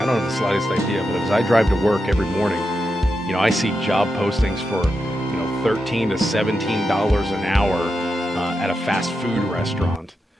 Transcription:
0.00 0.73 C3 loud
0.00 2.13 C3 medium
0.00 0.30 G3 soft
0.00 0.78 G3 medium
0.00 1.22 A#3 medium
0.00 0.31 C4 soft
0.00 0.31 E4 medium
0.00 0.32 E4 medium
0.00 2.09 E4 medium
0.00 0.32 A#4 medium
0.00 2.10 A#4 medium
0.00 7.51 C5 medium
0.00 2.10 G5 medium
0.00 2.08 A#5 medium
0.00 0.28 D6 loud
0.31 0.76 G3 medium
0.31 0.76 C4 medium
0.31 0.76 E4 medium
0.31 0.75 A#4 medium
0.31 0.80 C6 loud
0.31 ride soft
0.76 2.09 G2 medium
0.76 1.23 C3 medium
0.76 1.23 E3 medium
0.76 1.21 G3 medium
0.76 1.22 C4 medium
0.76 1.22 E4 medium
0.76 1.22 A#4 medium
0.76 2.16 A#5 loud
0.76 snare loud
0.76 ride medium
1.22 1.67 G3 medium
1.22 2.22 A#3 medium
1.22 1.67 C4 medium
1.22 1.66 E4 medium
1.22 1.65 A#4 medium
1.22 ride soft
1.66 2.22 G3 medium
1.66 2.11 E4 soft
1.66 2.12 A#4 medium
1.66 kick medium
1.66 ride soft
2.11 3.17 F2 loud
2.11 2.57 F3 medium
2.11 4.81 F3 medium
2.11 2.58 A3 medium
2.11 2.58 C4 medium
2.11 2.57 E4 medium
2.11 2.56 C5 medium
2.11 4.81 A5 medium
2.11 3.51 A5 loud
2.11 3.02 C6 loud
2.11 kick loud
2.11 ride medium
2.58 3.95 C4 medium
2.58 3.02 E4 soft
2.58 ride soft
3.02 3.48 A3 medium
3.02 3.48 C4 medium
3.02 3.48 E4 medium
3.02 3.47 C5 medium
3.02 4.35 C6 loud
3.02 kick medium
3.02 ride soft
3.48 4.80 C3 loud
3.48 3.94 F3 medium
3.48 3.92 A3 medium
3.48 3.92 C4 medium
3.48 3.93 C5 medium
3.48 4.51 F5 medium
3.48 snare loud
3.48 ride medium
3.93 4.38 A3 medium
3.93 4.39 C4 medium
3.93 4.37 C5 medium
3.93 ride soft
4.38 4.93 A3 medium
4.38 4.83 C4 soft
4.38 4.83 E4 soft
4.38 4.83 C5 medium
4.38 4.84 D6 loud
4.38 kick medium
4.38 ride soft
4.83 6.15 C2 loud
4.83 5.29 C3 medium
4.83 5.29 E3 medium
4.83 5.29 G3 medium
4.83 5.28 C4 medium
4.83 5.27 E4 medium
4.83 7.53 G4 medium
4.83 5.27 C5 loud
4.83 5.75 C6 loud
4.83 7.53 C6 medium
4.83 kick loud
4.83 ride medium
5.29 5.72 G3 medium
5.29 5.73 C4 medium
5.29 5.74 E4 medium
5.29 5.74 C5 medium
5.29 ride soft
5.72 6.19 G3 medium
5.72 6.18 C4 medium
5.72 6.18 E4 medium
5.72 6.17 C5 medium
5.72 7.54 A#5 loud
5.72 ride soft
6.19 7.51 G2 loud
6.19 6.65 C3 medium
6.19 6.65 E3 medium
6.19 6.63 G3 medium
6.19 6.64 C4 medium
6.19 6.65 E4 medium
6.19 6.64 C5 medium
6.19 snare loud
6.19 ride medium
6.64 7.09 G3 medium
6.64 7.10 C4 medium
6.64 7.09 E4 medium
6.64 7.08 C5 medium
6.64 7.07 G5 loud
6.64 ride soft
7.09 7.56 G3 soft
7.09 7.55 C4 soft
7.09 7.55 E4 soft
7.09 7.55 C5 medium
7.09 7.52 G5 loud
7.09 kick medium
7.09 ride soft
7.54 8.60 F2 loud
7.54 8.01 F3 medium
7.54 9.96 F3 medium
7.54 8.01 A3 medium
7.54 8.01 C4 medium
7.54 9.96 C5 medium
7.54 7.99 C5 medium
7.54 9.32 F5 loud
7.54 8.41 A5 medium
7.54 9.96 A5 medium
7.54 kick loud
7.54 ride medium
8.01 8.47 C4 soft
8.01 8.46 C5 medium
8.01 ride soft
8.44 8.92 A3 medium
8.44 8.91 C4 medium
8.44 9.77 C6 medium
8.44 ride soft
8.49 8.91 C5 medium
8.91 9.96 C3 medium
8.91 9.38 F3 medium
8.91 9.35 A3 medium
8.91 9.36 C4 medium
8.91 9.37 C5 medium
8.91 snare medium
9.36 9.81 A3 medium
9.36 9.82 C4 medium
9.36 9.82 E4 medium
9.36 9.81 C5 medium
9.36 high tom medium
9.58 mid tom medium
9.81 9.96 A3 medium
9.81 9.96 C4 soft
9.81 9.96 E4 soft
9.81 9.96 C5 medium
9.81 9.96 A5 medium
9.81 mid tom loud

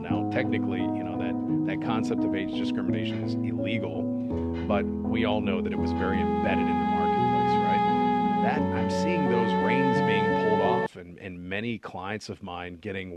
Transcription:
0.00 0.12 C#3 soft
0.00 0.12 A3 soft
0.00 0.12 F#4 soft
0.10 1.45 G#2 soft
0.44 0.99 B3 soft
0.79 1.35 D#4 soft
1.13 1.69 B3 soft
1.48 2.04 D#3 soft
1.84 2.39 B3 soft
2.18 2.74 D#4 soft
2.53 2.88 B3 soft
2.88 4.28 A2 soft
3.22 3.80 B3 soft
3.58 4.17 C#4 soft
3.94 4.31 B3 soft
4.30 5.73 E2 soft
4.68 5.27 G#3 soft
5.05 5.63 B3 soft
5.43 5.78 G#3 soft
5.76 7.13 E2 soft
5.76 10.86 F#3 medium
5.76 8.52 G#4 soft
6.13 6.69 G#3 soft
6.48 7.03 B3 soft
6.82 7.38 G#3 soft
7.18 7.73 B2 soft
7.53 8.08 G#3 soft
7.87 8.42 B3 soft
8.22 8.57 G#3 soft
8.56 9.91 F#2 soft
8.56 10.86 A4 soft
8.91 9.47 C#4 soft
9.26 9.81 F#4 soft
9.60 10.16 C#4 soft
9.95 10.51 C#3 soft
10.30 10.85 C#4 soft
10.65 10.86 F#4 soft

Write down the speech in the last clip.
Now, technically, you know that that concept of age discrimination is illegal, but we all know that it was very embedded in the marketplace, right? That I'm seeing those reins being pulled off, and, and many clients of mine getting